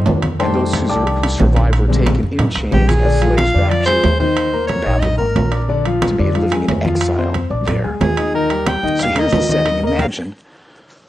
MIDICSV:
0, 0, Header, 1, 5, 480
1, 0, Start_track
1, 0, Tempo, 330761
1, 585, Time_signature, 4, 2, 24, 8
1, 14632, End_track
2, 0, Start_track
2, 0, Title_t, "Soprano saxophone"
2, 0, Program_c, 0, 64
2, 3970, Note_on_c, 0, 67, 96
2, 4179, Note_on_c, 0, 68, 92
2, 4201, Note_off_c, 0, 67, 0
2, 4882, Note_off_c, 0, 68, 0
2, 4891, Note_on_c, 0, 77, 99
2, 5367, Note_on_c, 0, 74, 94
2, 5388, Note_off_c, 0, 77, 0
2, 5591, Note_off_c, 0, 74, 0
2, 5599, Note_on_c, 0, 72, 101
2, 6057, Note_off_c, 0, 72, 0
2, 6089, Note_on_c, 0, 72, 88
2, 6765, Note_off_c, 0, 72, 0
2, 6783, Note_on_c, 0, 73, 86
2, 7250, Note_on_c, 0, 75, 97
2, 7272, Note_off_c, 0, 73, 0
2, 7506, Note_off_c, 0, 75, 0
2, 7515, Note_on_c, 0, 70, 82
2, 8197, Note_off_c, 0, 70, 0
2, 11642, Note_on_c, 0, 68, 83
2, 12079, Note_off_c, 0, 68, 0
2, 12113, Note_on_c, 0, 70, 98
2, 12599, Note_on_c, 0, 79, 91
2, 12620, Note_off_c, 0, 70, 0
2, 13071, Note_off_c, 0, 79, 0
2, 13100, Note_on_c, 0, 77, 105
2, 13336, Note_on_c, 0, 75, 103
2, 13358, Note_off_c, 0, 77, 0
2, 13799, Note_off_c, 0, 75, 0
2, 13807, Note_on_c, 0, 75, 96
2, 14242, Note_off_c, 0, 75, 0
2, 14319, Note_on_c, 0, 75, 85
2, 14516, Note_off_c, 0, 75, 0
2, 14538, Note_on_c, 0, 77, 94
2, 14632, Note_off_c, 0, 77, 0
2, 14632, End_track
3, 0, Start_track
3, 0, Title_t, "Grand piano"
3, 0, Program_c, 1, 0
3, 0, Note_on_c, 1, 50, 63
3, 103, Note_on_c, 1, 51, 44
3, 105, Note_on_c, 1, 58, 40
3, 115, Note_on_c, 1, 62, 52
3, 320, Note_off_c, 1, 51, 0
3, 321, Note_off_c, 1, 58, 0
3, 326, Note_off_c, 1, 62, 0
3, 533, Note_off_c, 1, 50, 0
3, 566, Note_on_c, 1, 51, 55
3, 571, Note_on_c, 1, 55, 59
3, 575, Note_on_c, 1, 84, 93
3, 577, Note_on_c, 1, 57, 55
3, 581, Note_on_c, 1, 79, 73
3, 581, Note_on_c, 1, 81, 73
3, 583, Note_on_c, 1, 62, 66
3, 586, Note_on_c, 1, 72, 70
3, 1249, Note_off_c, 1, 84, 0
3, 1252, Note_off_c, 1, 79, 0
3, 1252, Note_off_c, 1, 81, 0
3, 1255, Note_off_c, 1, 72, 0
3, 1298, Note_on_c, 1, 86, 91
3, 1306, Note_on_c, 1, 74, 78
3, 1308, Note_on_c, 1, 79, 74
3, 1308, Note_on_c, 1, 81, 77
3, 1970, Note_off_c, 1, 86, 0
3, 1975, Note_off_c, 1, 74, 0
3, 1975, Note_off_c, 1, 81, 0
3, 1976, Note_off_c, 1, 79, 0
3, 2437, Note_off_c, 1, 51, 0
3, 2439, Note_off_c, 1, 55, 0
3, 2442, Note_off_c, 1, 57, 0
3, 2445, Note_off_c, 1, 62, 0
3, 2729, Note_on_c, 1, 50, 63
3, 2740, Note_on_c, 1, 55, 55
3, 2744, Note_on_c, 1, 56, 56
3, 2748, Note_on_c, 1, 60, 63
3, 3055, Note_off_c, 1, 50, 0
3, 3061, Note_off_c, 1, 55, 0
3, 3063, Note_off_c, 1, 56, 0
3, 3065, Note_off_c, 1, 60, 0
3, 3935, Note_on_c, 1, 50, 47
3, 3937, Note_on_c, 1, 55, 44
3, 3941, Note_on_c, 1, 56, 42
3, 3951, Note_on_c, 1, 60, 57
3, 4155, Note_off_c, 1, 50, 0
3, 4156, Note_off_c, 1, 55, 0
3, 4158, Note_off_c, 1, 56, 0
3, 4163, Note_off_c, 1, 60, 0
3, 4422, Note_on_c, 1, 50, 75
3, 4423, Note_on_c, 1, 62, 76
3, 4431, Note_on_c, 1, 74, 83
3, 4619, Note_off_c, 1, 50, 0
3, 4620, Note_off_c, 1, 62, 0
3, 4624, Note_off_c, 1, 74, 0
3, 4662, Note_on_c, 1, 53, 75
3, 4665, Note_on_c, 1, 65, 76
3, 4668, Note_on_c, 1, 77, 66
3, 5056, Note_off_c, 1, 53, 0
3, 5058, Note_off_c, 1, 65, 0
3, 5059, Note_off_c, 1, 77, 0
3, 5140, Note_on_c, 1, 62, 73
3, 5141, Note_on_c, 1, 50, 70
3, 5146, Note_on_c, 1, 74, 75
3, 5338, Note_off_c, 1, 62, 0
3, 5339, Note_off_c, 1, 50, 0
3, 5341, Note_off_c, 1, 74, 0
3, 5378, Note_on_c, 1, 53, 75
3, 5383, Note_on_c, 1, 65, 73
3, 5386, Note_on_c, 1, 77, 73
3, 5577, Note_off_c, 1, 53, 0
3, 5580, Note_off_c, 1, 65, 0
3, 5582, Note_off_c, 1, 77, 0
3, 5606, Note_on_c, 1, 56, 63
3, 5611, Note_on_c, 1, 68, 71
3, 5617, Note_on_c, 1, 80, 66
3, 6006, Note_off_c, 1, 56, 0
3, 6010, Note_off_c, 1, 68, 0
3, 6013, Note_off_c, 1, 80, 0
3, 6090, Note_on_c, 1, 51, 81
3, 6097, Note_on_c, 1, 63, 82
3, 6102, Note_on_c, 1, 75, 75
3, 6489, Note_off_c, 1, 51, 0
3, 6493, Note_off_c, 1, 63, 0
3, 6496, Note_off_c, 1, 75, 0
3, 6572, Note_on_c, 1, 58, 75
3, 6578, Note_on_c, 1, 70, 74
3, 6579, Note_on_c, 1, 82, 80
3, 6970, Note_off_c, 1, 58, 0
3, 6973, Note_off_c, 1, 70, 0
3, 6974, Note_off_c, 1, 82, 0
3, 7046, Note_on_c, 1, 75, 68
3, 7047, Note_on_c, 1, 63, 68
3, 7053, Note_on_c, 1, 87, 61
3, 7446, Note_off_c, 1, 75, 0
3, 7447, Note_off_c, 1, 63, 0
3, 7450, Note_off_c, 1, 87, 0
3, 7520, Note_on_c, 1, 58, 61
3, 7526, Note_on_c, 1, 70, 68
3, 7529, Note_on_c, 1, 82, 68
3, 7923, Note_off_c, 1, 58, 0
3, 7926, Note_off_c, 1, 70, 0
3, 7928, Note_off_c, 1, 82, 0
3, 8001, Note_on_c, 1, 62, 65
3, 8006, Note_on_c, 1, 74, 72
3, 8012, Note_on_c, 1, 86, 67
3, 8207, Note_off_c, 1, 62, 0
3, 8210, Note_off_c, 1, 74, 0
3, 8213, Note_off_c, 1, 86, 0
3, 8253, Note_on_c, 1, 50, 84
3, 8258, Note_on_c, 1, 62, 85
3, 8265, Note_on_c, 1, 74, 90
3, 8454, Note_off_c, 1, 50, 0
3, 8456, Note_off_c, 1, 62, 0
3, 8461, Note_off_c, 1, 74, 0
3, 8498, Note_on_c, 1, 53, 81
3, 8505, Note_on_c, 1, 65, 75
3, 8509, Note_on_c, 1, 77, 80
3, 8893, Note_off_c, 1, 53, 0
3, 8898, Note_off_c, 1, 65, 0
3, 8900, Note_off_c, 1, 77, 0
3, 8977, Note_on_c, 1, 50, 78
3, 8986, Note_on_c, 1, 62, 75
3, 8990, Note_on_c, 1, 74, 79
3, 9176, Note_off_c, 1, 50, 0
3, 9181, Note_off_c, 1, 62, 0
3, 9184, Note_off_c, 1, 74, 0
3, 9223, Note_on_c, 1, 53, 68
3, 9226, Note_on_c, 1, 65, 73
3, 9233, Note_on_c, 1, 77, 75
3, 9420, Note_off_c, 1, 53, 0
3, 9421, Note_off_c, 1, 65, 0
3, 9425, Note_off_c, 1, 77, 0
3, 9462, Note_on_c, 1, 56, 71
3, 9467, Note_on_c, 1, 68, 66
3, 9470, Note_on_c, 1, 80, 72
3, 9856, Note_off_c, 1, 56, 0
3, 9858, Note_off_c, 1, 68, 0
3, 9860, Note_off_c, 1, 80, 0
3, 9937, Note_on_c, 1, 53, 71
3, 9943, Note_on_c, 1, 65, 84
3, 9947, Note_on_c, 1, 77, 76
3, 10333, Note_off_c, 1, 53, 0
3, 10336, Note_off_c, 1, 65, 0
3, 10339, Note_off_c, 1, 77, 0
3, 10424, Note_on_c, 1, 60, 75
3, 10425, Note_on_c, 1, 72, 82
3, 10429, Note_on_c, 1, 84, 71
3, 10817, Note_off_c, 1, 60, 0
3, 10817, Note_off_c, 1, 72, 0
3, 10820, Note_off_c, 1, 84, 0
3, 10887, Note_on_c, 1, 62, 73
3, 10893, Note_on_c, 1, 74, 63
3, 10897, Note_on_c, 1, 86, 66
3, 11287, Note_off_c, 1, 62, 0
3, 11290, Note_off_c, 1, 74, 0
3, 11293, Note_off_c, 1, 86, 0
3, 11369, Note_on_c, 1, 56, 67
3, 11374, Note_on_c, 1, 68, 70
3, 11376, Note_on_c, 1, 80, 58
3, 11768, Note_off_c, 1, 56, 0
3, 11771, Note_off_c, 1, 68, 0
3, 11772, Note_off_c, 1, 80, 0
3, 11863, Note_on_c, 1, 63, 68
3, 11870, Note_on_c, 1, 87, 72
3, 11872, Note_on_c, 1, 75, 60
3, 12059, Note_off_c, 1, 63, 0
3, 12064, Note_off_c, 1, 87, 0
3, 12065, Note_off_c, 1, 75, 0
3, 12104, Note_on_c, 1, 51, 77
3, 12107, Note_on_c, 1, 63, 82
3, 12115, Note_on_c, 1, 75, 78
3, 12300, Note_off_c, 1, 51, 0
3, 12302, Note_off_c, 1, 63, 0
3, 12307, Note_off_c, 1, 75, 0
3, 12342, Note_on_c, 1, 55, 72
3, 12352, Note_on_c, 1, 67, 70
3, 12352, Note_on_c, 1, 79, 72
3, 12736, Note_off_c, 1, 55, 0
3, 12742, Note_off_c, 1, 67, 0
3, 12742, Note_off_c, 1, 79, 0
3, 12811, Note_on_c, 1, 51, 69
3, 12818, Note_on_c, 1, 63, 74
3, 12823, Note_on_c, 1, 75, 79
3, 13012, Note_off_c, 1, 51, 0
3, 13017, Note_off_c, 1, 63, 0
3, 13020, Note_off_c, 1, 75, 0
3, 13061, Note_on_c, 1, 55, 74
3, 13065, Note_on_c, 1, 67, 78
3, 13070, Note_on_c, 1, 79, 72
3, 13258, Note_off_c, 1, 55, 0
3, 13261, Note_off_c, 1, 67, 0
3, 13264, Note_off_c, 1, 79, 0
3, 13307, Note_on_c, 1, 58, 69
3, 13308, Note_on_c, 1, 70, 64
3, 13319, Note_on_c, 1, 82, 70
3, 13699, Note_off_c, 1, 58, 0
3, 13699, Note_off_c, 1, 70, 0
3, 13706, Note_off_c, 1, 82, 0
3, 13785, Note_on_c, 1, 51, 78
3, 13785, Note_on_c, 1, 75, 70
3, 13786, Note_on_c, 1, 63, 77
3, 14177, Note_off_c, 1, 51, 0
3, 14178, Note_off_c, 1, 63, 0
3, 14178, Note_off_c, 1, 75, 0
3, 14265, Note_on_c, 1, 58, 81
3, 14268, Note_on_c, 1, 70, 72
3, 14271, Note_on_c, 1, 82, 75
3, 14632, Note_off_c, 1, 58, 0
3, 14632, Note_off_c, 1, 70, 0
3, 14632, Note_off_c, 1, 82, 0
3, 14632, End_track
4, 0, Start_track
4, 0, Title_t, "Upright bass"
4, 0, Program_c, 2, 32
4, 113, Note_on_c, 2, 41, 98
4, 1227, Note_off_c, 2, 41, 0
4, 1324, Note_on_c, 2, 36, 91
4, 1984, Note_off_c, 2, 36, 0
4, 2039, Note_on_c, 2, 34, 99
4, 3149, Note_off_c, 2, 34, 0
4, 3234, Note_on_c, 2, 41, 90
4, 3675, Note_off_c, 2, 41, 0
4, 3717, Note_on_c, 2, 36, 69
4, 3933, Note_off_c, 2, 36, 0
4, 3963, Note_on_c, 2, 34, 92
4, 5071, Note_off_c, 2, 34, 0
4, 5153, Note_on_c, 2, 41, 84
4, 5818, Note_off_c, 2, 41, 0
4, 5867, Note_on_c, 2, 39, 91
4, 6983, Note_off_c, 2, 39, 0
4, 7053, Note_on_c, 2, 34, 85
4, 7504, Note_off_c, 2, 34, 0
4, 7534, Note_on_c, 2, 32, 72
4, 7761, Note_off_c, 2, 32, 0
4, 7774, Note_on_c, 2, 34, 91
4, 8896, Note_off_c, 2, 34, 0
4, 8987, Note_on_c, 2, 41, 94
4, 9655, Note_off_c, 2, 41, 0
4, 9705, Note_on_c, 2, 41, 93
4, 10822, Note_off_c, 2, 41, 0
4, 10891, Note_on_c, 2, 34, 86
4, 11342, Note_off_c, 2, 34, 0
4, 11386, Note_on_c, 2, 38, 68
4, 11608, Note_off_c, 2, 38, 0
4, 11626, Note_on_c, 2, 39, 91
4, 12742, Note_off_c, 2, 39, 0
4, 12817, Note_on_c, 2, 39, 88
4, 13489, Note_off_c, 2, 39, 0
4, 13539, Note_on_c, 2, 39, 85
4, 14632, Note_off_c, 2, 39, 0
4, 14632, End_track
5, 0, Start_track
5, 0, Title_t, "Drums"
5, 84, Note_on_c, 9, 66, 90
5, 103, Note_on_c, 9, 63, 83
5, 230, Note_off_c, 9, 66, 0
5, 248, Note_off_c, 9, 63, 0
5, 325, Note_on_c, 9, 65, 78
5, 339, Note_on_c, 9, 63, 73
5, 470, Note_off_c, 9, 65, 0
5, 484, Note_off_c, 9, 63, 0
5, 575, Note_on_c, 9, 63, 36
5, 579, Note_on_c, 9, 65, 64
5, 720, Note_off_c, 9, 63, 0
5, 724, Note_off_c, 9, 65, 0
5, 825, Note_on_c, 9, 63, 33
5, 971, Note_off_c, 9, 63, 0
5, 1064, Note_on_c, 9, 63, 54
5, 1065, Note_on_c, 9, 65, 89
5, 1065, Note_on_c, 9, 66, 61
5, 1209, Note_off_c, 9, 63, 0
5, 1210, Note_off_c, 9, 65, 0
5, 1210, Note_off_c, 9, 66, 0
5, 1300, Note_on_c, 9, 63, 35
5, 1445, Note_off_c, 9, 63, 0
5, 1550, Note_on_c, 9, 63, 35
5, 1552, Note_on_c, 9, 65, 65
5, 1695, Note_off_c, 9, 63, 0
5, 1697, Note_off_c, 9, 65, 0
5, 1787, Note_on_c, 9, 63, 36
5, 1791, Note_on_c, 9, 65, 94
5, 1932, Note_off_c, 9, 63, 0
5, 1936, Note_off_c, 9, 65, 0
5, 2026, Note_on_c, 9, 66, 77
5, 2027, Note_on_c, 9, 63, 85
5, 2171, Note_off_c, 9, 66, 0
5, 2173, Note_off_c, 9, 63, 0
5, 2270, Note_on_c, 9, 65, 61
5, 2273, Note_on_c, 9, 63, 82
5, 2415, Note_off_c, 9, 65, 0
5, 2418, Note_off_c, 9, 63, 0
5, 2510, Note_on_c, 9, 65, 85
5, 2520, Note_on_c, 9, 63, 34
5, 2655, Note_off_c, 9, 65, 0
5, 2665, Note_off_c, 9, 63, 0
5, 2761, Note_on_c, 9, 63, 36
5, 2906, Note_off_c, 9, 63, 0
5, 2995, Note_on_c, 9, 65, 70
5, 2995, Note_on_c, 9, 66, 61
5, 3002, Note_on_c, 9, 63, 84
5, 3141, Note_off_c, 9, 65, 0
5, 3141, Note_off_c, 9, 66, 0
5, 3147, Note_off_c, 9, 63, 0
5, 3236, Note_on_c, 9, 63, 37
5, 3381, Note_off_c, 9, 63, 0
5, 3466, Note_on_c, 9, 65, 80
5, 3473, Note_on_c, 9, 63, 37
5, 3473, Note_on_c, 9, 64, 88
5, 3612, Note_off_c, 9, 65, 0
5, 3618, Note_off_c, 9, 63, 0
5, 3618, Note_off_c, 9, 64, 0
5, 3708, Note_on_c, 9, 65, 68
5, 3712, Note_on_c, 9, 63, 37
5, 3854, Note_off_c, 9, 65, 0
5, 3857, Note_off_c, 9, 63, 0
5, 3950, Note_on_c, 9, 63, 83
5, 3952, Note_on_c, 9, 66, 76
5, 4095, Note_off_c, 9, 63, 0
5, 4097, Note_off_c, 9, 66, 0
5, 4193, Note_on_c, 9, 65, 92
5, 4197, Note_on_c, 9, 63, 73
5, 4338, Note_off_c, 9, 65, 0
5, 4342, Note_off_c, 9, 63, 0
5, 4445, Note_on_c, 9, 63, 37
5, 4590, Note_off_c, 9, 63, 0
5, 4670, Note_on_c, 9, 65, 70
5, 4683, Note_on_c, 9, 63, 33
5, 4815, Note_off_c, 9, 65, 0
5, 4829, Note_off_c, 9, 63, 0
5, 4904, Note_on_c, 9, 65, 85
5, 4904, Note_on_c, 9, 66, 58
5, 4912, Note_on_c, 9, 63, 80
5, 5049, Note_off_c, 9, 65, 0
5, 5049, Note_off_c, 9, 66, 0
5, 5057, Note_off_c, 9, 63, 0
5, 5163, Note_on_c, 9, 63, 34
5, 5308, Note_off_c, 9, 63, 0
5, 5388, Note_on_c, 9, 63, 32
5, 5390, Note_on_c, 9, 65, 61
5, 5533, Note_off_c, 9, 63, 0
5, 5536, Note_off_c, 9, 65, 0
5, 5624, Note_on_c, 9, 65, 83
5, 5631, Note_on_c, 9, 63, 34
5, 5769, Note_off_c, 9, 65, 0
5, 5776, Note_off_c, 9, 63, 0
5, 5857, Note_on_c, 9, 65, 60
5, 5857, Note_on_c, 9, 66, 81
5, 5875, Note_on_c, 9, 63, 82
5, 6002, Note_off_c, 9, 65, 0
5, 6002, Note_off_c, 9, 66, 0
5, 6020, Note_off_c, 9, 63, 0
5, 6101, Note_on_c, 9, 63, 63
5, 6246, Note_off_c, 9, 63, 0
5, 6335, Note_on_c, 9, 65, 92
5, 6339, Note_on_c, 9, 63, 38
5, 6481, Note_off_c, 9, 65, 0
5, 6485, Note_off_c, 9, 63, 0
5, 6588, Note_on_c, 9, 63, 37
5, 6734, Note_off_c, 9, 63, 0
5, 6809, Note_on_c, 9, 65, 66
5, 6809, Note_on_c, 9, 66, 61
5, 6813, Note_on_c, 9, 63, 50
5, 6954, Note_off_c, 9, 65, 0
5, 6954, Note_off_c, 9, 66, 0
5, 6958, Note_off_c, 9, 63, 0
5, 7288, Note_on_c, 9, 63, 32
5, 7288, Note_on_c, 9, 64, 74
5, 7293, Note_on_c, 9, 65, 70
5, 7433, Note_off_c, 9, 63, 0
5, 7433, Note_off_c, 9, 64, 0
5, 7438, Note_off_c, 9, 65, 0
5, 7524, Note_on_c, 9, 63, 36
5, 7669, Note_off_c, 9, 63, 0
5, 7775, Note_on_c, 9, 63, 87
5, 7777, Note_on_c, 9, 65, 66
5, 7777, Note_on_c, 9, 66, 80
5, 7920, Note_off_c, 9, 63, 0
5, 7923, Note_off_c, 9, 65, 0
5, 7923, Note_off_c, 9, 66, 0
5, 8006, Note_on_c, 9, 65, 72
5, 8016, Note_on_c, 9, 63, 31
5, 8151, Note_off_c, 9, 65, 0
5, 8162, Note_off_c, 9, 63, 0
5, 8244, Note_on_c, 9, 63, 36
5, 8390, Note_off_c, 9, 63, 0
5, 8496, Note_on_c, 9, 65, 65
5, 8498, Note_on_c, 9, 63, 34
5, 8641, Note_off_c, 9, 65, 0
5, 8643, Note_off_c, 9, 63, 0
5, 8736, Note_on_c, 9, 63, 82
5, 8737, Note_on_c, 9, 65, 91
5, 8737, Note_on_c, 9, 66, 60
5, 8881, Note_off_c, 9, 63, 0
5, 8882, Note_off_c, 9, 65, 0
5, 8882, Note_off_c, 9, 66, 0
5, 8983, Note_on_c, 9, 63, 34
5, 9128, Note_off_c, 9, 63, 0
5, 9216, Note_on_c, 9, 65, 54
5, 9234, Note_on_c, 9, 63, 37
5, 9362, Note_off_c, 9, 65, 0
5, 9379, Note_off_c, 9, 63, 0
5, 9460, Note_on_c, 9, 65, 95
5, 9464, Note_on_c, 9, 63, 33
5, 9605, Note_off_c, 9, 65, 0
5, 9609, Note_off_c, 9, 63, 0
5, 9700, Note_on_c, 9, 63, 81
5, 9702, Note_on_c, 9, 65, 69
5, 9702, Note_on_c, 9, 66, 76
5, 9845, Note_off_c, 9, 63, 0
5, 9847, Note_off_c, 9, 65, 0
5, 9847, Note_off_c, 9, 66, 0
5, 9939, Note_on_c, 9, 63, 73
5, 10084, Note_off_c, 9, 63, 0
5, 10173, Note_on_c, 9, 65, 89
5, 10181, Note_on_c, 9, 63, 33
5, 10319, Note_off_c, 9, 65, 0
5, 10326, Note_off_c, 9, 63, 0
5, 10433, Note_on_c, 9, 63, 36
5, 10579, Note_off_c, 9, 63, 0
5, 10657, Note_on_c, 9, 65, 68
5, 10657, Note_on_c, 9, 66, 54
5, 10667, Note_on_c, 9, 63, 50
5, 10802, Note_off_c, 9, 65, 0
5, 10802, Note_off_c, 9, 66, 0
5, 10812, Note_off_c, 9, 63, 0
5, 11139, Note_on_c, 9, 65, 77
5, 11151, Note_on_c, 9, 63, 34
5, 11151, Note_on_c, 9, 64, 75
5, 11284, Note_off_c, 9, 65, 0
5, 11296, Note_off_c, 9, 63, 0
5, 11296, Note_off_c, 9, 64, 0
5, 11384, Note_on_c, 9, 63, 35
5, 11529, Note_off_c, 9, 63, 0
5, 11621, Note_on_c, 9, 63, 85
5, 11627, Note_on_c, 9, 65, 63
5, 11627, Note_on_c, 9, 66, 82
5, 11766, Note_off_c, 9, 63, 0
5, 11772, Note_off_c, 9, 65, 0
5, 11772, Note_off_c, 9, 66, 0
5, 11858, Note_on_c, 9, 63, 29
5, 11861, Note_on_c, 9, 65, 81
5, 12003, Note_off_c, 9, 63, 0
5, 12006, Note_off_c, 9, 65, 0
5, 12105, Note_on_c, 9, 63, 38
5, 12250, Note_off_c, 9, 63, 0
5, 12338, Note_on_c, 9, 65, 76
5, 12346, Note_on_c, 9, 63, 34
5, 12483, Note_off_c, 9, 65, 0
5, 12491, Note_off_c, 9, 63, 0
5, 12574, Note_on_c, 9, 65, 94
5, 12574, Note_on_c, 9, 66, 55
5, 12576, Note_on_c, 9, 63, 85
5, 12719, Note_off_c, 9, 65, 0
5, 12719, Note_off_c, 9, 66, 0
5, 12721, Note_off_c, 9, 63, 0
5, 12813, Note_on_c, 9, 63, 35
5, 12958, Note_off_c, 9, 63, 0
5, 13051, Note_on_c, 9, 65, 61
5, 13058, Note_on_c, 9, 63, 33
5, 13196, Note_off_c, 9, 65, 0
5, 13203, Note_off_c, 9, 63, 0
5, 13290, Note_on_c, 9, 65, 89
5, 13300, Note_on_c, 9, 63, 34
5, 13435, Note_off_c, 9, 65, 0
5, 13445, Note_off_c, 9, 63, 0
5, 13532, Note_on_c, 9, 65, 66
5, 13532, Note_on_c, 9, 66, 83
5, 13539, Note_on_c, 9, 63, 80
5, 13677, Note_off_c, 9, 65, 0
5, 13677, Note_off_c, 9, 66, 0
5, 13684, Note_off_c, 9, 63, 0
5, 13775, Note_on_c, 9, 63, 69
5, 13920, Note_off_c, 9, 63, 0
5, 14012, Note_on_c, 9, 65, 85
5, 14013, Note_on_c, 9, 63, 33
5, 14157, Note_off_c, 9, 65, 0
5, 14158, Note_off_c, 9, 63, 0
5, 14250, Note_on_c, 9, 63, 35
5, 14395, Note_off_c, 9, 63, 0
5, 14497, Note_on_c, 9, 63, 57
5, 14502, Note_on_c, 9, 65, 64
5, 14502, Note_on_c, 9, 66, 61
5, 14632, Note_off_c, 9, 63, 0
5, 14632, Note_off_c, 9, 65, 0
5, 14632, Note_off_c, 9, 66, 0
5, 14632, End_track
0, 0, End_of_file